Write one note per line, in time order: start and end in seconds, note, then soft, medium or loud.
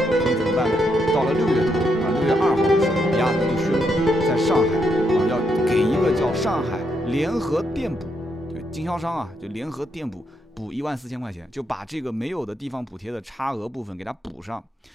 0.00 0.55 E3 soft
0.00 0.32 A3 soft
0.06 0.60 C4 soft
0.12 0.19 B4 soft
0.20 0.25 B4 medium
0.26 0.33 B4 medium
0.33 0.57 A3 soft
0.40 0.45 B4 medium
0.46 0.51 B4 medium
0.53 0.60 B4 medium
0.59 2.17 E3 soft
0.65 0.71 A4 soft
0.73 0.78 A4 medium
0.79 0.86 A4 medium
0.86 1.13 A3 soft
0.94 0.98 A4 soft
1.00 1.06 A4 medium
1.08 1.14 A4 medium
1.14 1.41 A3 soft
1.22 1.26 F#4 soft
1.27 1.33 F#4 soft
1.35 1.41 F#4 soft
1.43 1.93 A3 soft
1.48 1.54 F#4 soft
1.55 1.60 F#4 soft
1.61 1.67 F#4 soft
1.67 2.22 B3 soft
1.74 1.79 F#4 soft
1.81 1.84 F#4 medium
1.85 1.93 F#4 medium
1.95 2.19 A3 soft
2.01 2.07 F#4 soft
2.08 2.14 F#4 soft
2.15 2.22 F#4 soft
2.22 3.92 E3 soft
2.29 2.35 G4 medium
2.36 2.41 G4 medium
2.42 2.49 G4 medium
2.50 2.76 G3 soft
2.57 2.63 G4 medium
2.64 2.68 G4 medium
2.69 2.76 G4 medium
2.77 3.03 G3 soft
2.82 2.89 C5 medium
2.90 2.95 C5 medium
2.96 3.04 C5 medium
3.04 3.63 G3 soft
3.13 3.17 C5 medium
3.19 3.25 C5 medium
3.26 3.34 C5 medium
3.35 3.96 B3 soft
3.41 3.48 B4 medium
3.49 3.56 B4 medium
3.57 3.65 B4 medium
3.65 3.93 G3 soft
3.74 3.80 B4 soft
3.81 3.88 B4 soft
3.89 3.96 B4 medium
3.97 6.25 E3 soft
4.07 4.12 A4 medium
4.13 4.19 A4 medium
4.21 4.29 A4 medium
4.30 4.62 A3 soft
4.36 4.44 A4 soft
4.45 4.54 A4 medium
4.55 4.63 A4 medium
4.64 4.98 A3 soft
4.72 4.81 F#4 soft
4.82 4.89 F#4 soft
4.91 5.00 F#4 soft
4.99 5.81 A3 soft
5.09 5.18 F#4 soft
5.19 5.27 F#4 soft
5.29 5.39 F#4 soft
5.38 6.10 B3 soft
5.49 5.57 F#4 soft
5.58 9.01 E2 soft
5.58 5.68 F#4 soft
5.70 5.83 F#4 soft
5.76 9.17 B2 soft
5.82 5.94 A3 soft
5.94 9.35 G3 soft
5.94 6.04 F#4 soft
6.06 6.16 F#4 soft
6.11 9.52 B3 soft
6.17 6.27 F#4 soft
6.28 9.68 E4 soft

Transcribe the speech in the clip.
所以怎么办呢？到了六月头啊，六月二号的时候，比亚迪就宣布在上海啊，要给一个叫上海联合电补，就经销商啊，就联合电补补一万四千块钱，就把这个没有的地方补贴的差额部分给它补上。